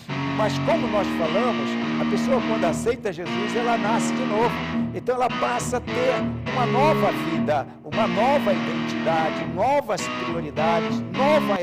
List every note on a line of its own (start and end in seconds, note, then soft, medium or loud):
0.09 0.66 F#2 medium
0.09 0.66 C#3 loud
0.09 0.66 F#3 loud
0.67 1.23 D#2 medium
0.67 1.22 A#2 loud
0.67 1.24 D#3 loud
1.24 1.81 A#2 medium
1.24 1.81 F3 medium
1.24 1.81 A#3 loud
1.82 2.38 D#2 loud
1.82 2.38 A#2 loud
1.82 2.38 D#3 loud
2.39 2.67 D#2 medium
2.39 2.67 A#2 medium
2.39 2.68 D#3 medium
2.68 2.92 D#2 medium
2.68 2.92 A#2 medium
3.26 3.83 A#2 medium
3.26 3.83 F3 medium
3.26 3.84 A#3 loud
3.84 4.42 D#2 medium
3.84 4.42 A#2 medium
3.84 4.42 D#3 loud
4.42 4.71 E2 medium
4.42 4.71 B2 medium
4.42 4.71 E3 medium
4.72 4.95 D#2 medium
4.72 4.95 A#2 medium
5.29 5.58 B2 medium
5.29 5.59 F#3 medium
5.29 5.58 B3 medium
5.59 5.82 D#2 medium
5.59 5.83 A#2 medium
5.87 6.16 A2 medium
5.87 6.17 E3 medium
5.87 6.17 A3 loud
6.17 6.41 D#2 medium
6.17 6.41 A#2 medium
6.46 7.04 C#3 medium
6.46 7.04 G#3 medium
6.46 7.05 C#4 loud
7.04 7.33 D#2 medium
7.04 7.33 A#2 medium
7.04 7.34 D#3 medium
7.34 7.58 D#2 medium
7.34 7.58 A#2 medium
7.92 8.50 A#2 medium
7.92 8.51 F3 medium
7.92 8.51 A#3 medium
8.52 9.09 D#2 medium
8.52 9.10 A#2 medium
8.52 9.10 D#3 loud
9.10 9.39 E2 medium
9.10 9.39 B2 medium
9.10 9.39 E3 loud
9.40 9.63 D#2 medium
9.40 9.63 A#2 medium
9.98 10.26 B2 medium
9.98 10.27 F#3 medium
9.98 10.27 B3 loud
10.28 10.51 D#2 medium
10.28 10.51 A#2 medium
10.57 10.85 A2 medium
10.57 10.85 E3 medium
10.57 10.85 A3 loud
10.86 11.09 D#2 medium
10.86 11.10 A#2 medium
11.14 11.56 C#3 medium
11.14 11.56 G#3 medium
11.14 11.56 C#4 loud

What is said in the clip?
mas como nós falamos, a pessoa quando aceita Jesus, ela nasce de novo. Então ela passa a ter uma nova vida, uma nova identidade, novas prioridades, nova